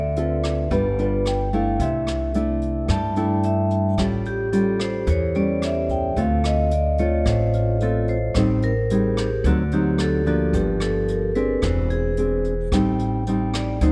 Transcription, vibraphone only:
Already playing: D5 E5
0.19 B4
1.27 G5
1.53 F5
1.81 E5
2.91 A5
3.17 G5
3.45 E5
4.27 G4
4.55 A4
4.81 C5
5.10 C#5
5.36 D5
5.64 E5
5.91 G5
6.18 F5
6.45 D#5
6.73 D5
6.99 C#5
7.28 C5
7.55 F4
7.83 A4
8.09 C5
8.36 C5
8.64 A#4
8.92 G#4
9.18 G4
9.47 F#4
9.73 G4
10.00 A4
10.27 F#4
10.55 G4
10.82 A4
11.10 A#4
11.35 B4
11.64 C5
11.90 G#4
12.74 G5
13.55 D5
13.83 C5

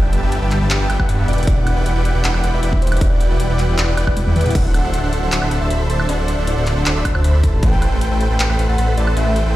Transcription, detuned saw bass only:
Already playing: G1
0.23 G1
0.42 G1
0.61 G1
0.70 G1
0.80 G1
0.90 G1
1.00 G1
1.09 G2
1.28 E1
1.47 E1
1.77 E1
1.96 E1
2.15 E1
2.24 E1
2.34 E1
2.44 E1
2.53 E1
2.63 E1
2.82 E1
3.01 E1
3.30 E1
3.50 E1
3.69 E1
3.78 E1
3.88 E1
3.97 E1
4.07 E1
4.27 E2
4.36 E2
4.55 D1
4.84 D1
5.04 D1
5.23 D1
5.32 D1
5.42 D1
5.51 D1
5.61 D1
5.71 D1
5.90 D1
6.09 D1
6.38 D1
6.57 D1
6.77 D1
6.86 D1
6.96 D1
7.05 D1
7.15 D2
7.24 D2
7.44 A1
7.63 A1
7.92 A1
8.11 A1
8.31 A1
8.40 A1
8.50 A1
8.59 A1
8.69 A1
8.78 A1
8.98 A1
9.17 A1
9.46 A1

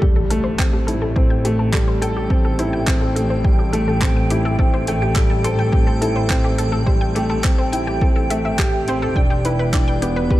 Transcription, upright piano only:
0.03 G3
0.31 A3
0.59 C4
0.88 E4
1.17 C4
1.45 A3
1.73 G3
2.02 A4
2.30 C4
2.59 E4
2.88 C4
3.16 A3
3.45 G3
3.73 A3
4.02 C4
4.31 E4
4.59 C4
4.88 A3
5.16 G3
5.44 A4
5.73 C4
6.01 E4
6.30 C4
6.58 A3
6.87 G3
7.16 A3
7.44 C4
7.73 E4
8.02 C4
8.31 A3
8.59 G4
8.88 C4
9.16 D4
9.45 E4
9.74 D4
10.02 B3
10.31 G3

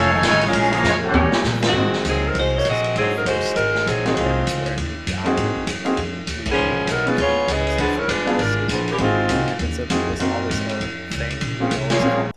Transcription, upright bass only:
Already playing: F1
0.22 A1
0.53 A#1
0.83 F2
1.13 D#2
1.32 muted upright bass stroke
1.44 A#2
1.72 G#2
1.92 muted upright bass stroke
2.05 C#2
2.34 C2
2.65 A#1
2.96 G#1
3.25 F#1
3.44 muted upright bass stroke
3.55 G#1
3.86 A#1
4.16 C2
4.46 C#2
4.77 D#2
5.06 F#2
5.37 G#2
5.55 muted upright bass stroke
5.66 F#2
5.97 F2
6.27 D#2
6.57 C#2
6.68 B1
6.78 G#1
6.87 B1
7.17 D#2
7.47 C#2
7.78 D2
8.08 G1
8.39 G#1
8.68 A#1
8.99 G#1
9.29 C2
9.47 muted upright bass stroke
9.59 D#2
9.90 F2
10.20 F#2
10.50 G#2
10.80 F2
11.10 C#2
11.41 A#1
11.71 C2
12.00 A#1

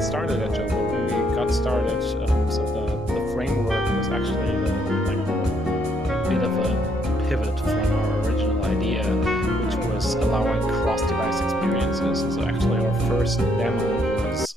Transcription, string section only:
3.87 C4 A#4 D#5
5.46 C#4 F#4 D#5
6.24 C4 A4 F#5
7.05 D#4 C5 F5
8.63 C4 A#4 D#5
9.43 D#4 A4 F5
10.21 C#4 C5 A#5
11.80 F4 C#5 G5
13.39 C4 A#4

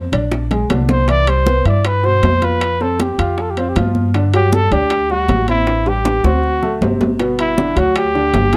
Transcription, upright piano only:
0.13 D4 D5
0.51 G#3 G#4
0.70 D3 D4
1.08 E3 E4
1.28 G3 G4
1.47 B3 B4
1.66 E4 E5
2.03 B2 C5
2.42 F4 F5
2.81 C4 C5
3.19 F4 F5
3.57 C4 C5
3.76 F3 F4
4.15 D3 D4
4.34 F#3 F#4
4.53 G3 G4
4.72 D4 D5
5.10 G3 F#4
5.49 C4 C5
5.86 G3 G4
6.25 C4 C5
6.62 A3 A4
6.82 C3 C4
7.20 B2 B3
7.58 D3 D4
7.76 F#3 F#4
8.15 D3 D4
8.53 F3

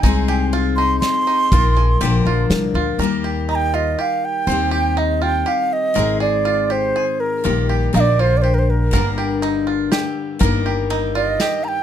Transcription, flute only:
0.03 G#5
0.76 C6
1.00 C6
3.51 A#5
3.55 G5
3.75 D#5
4.01 F5
4.25 G5
4.73 G5
4.98 D#5
5.23 G5
5.48 F5
5.73 D#5
6.21 D5
6.72 C5
7.20 A#4
7.95 F5
8.00 D5
8.20 C5
8.37 D5
8.42 C5
8.54 A#4
8.59 C5
8.70 A#4
11.16 D#5
11.64 A#5
11.68 G5

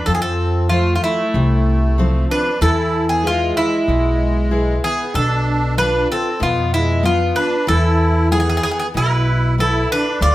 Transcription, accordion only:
0.07 C4
0.14 B3
0.22 C4
0.72 A3
0.97 A3
1.03 A3
2.29 D4
2.61 E4
3.09 B3
3.25 G#3
3.57 G#3
4.84 B3
5.17 D4
5.78 D4
6.11 C4
6.42 B3
6.75 G#3
7.06 B3
7.37 D4
7.70 E4
8.33 B3
8.96 E4
9.60 E4
9.91 D4
10.22 F4

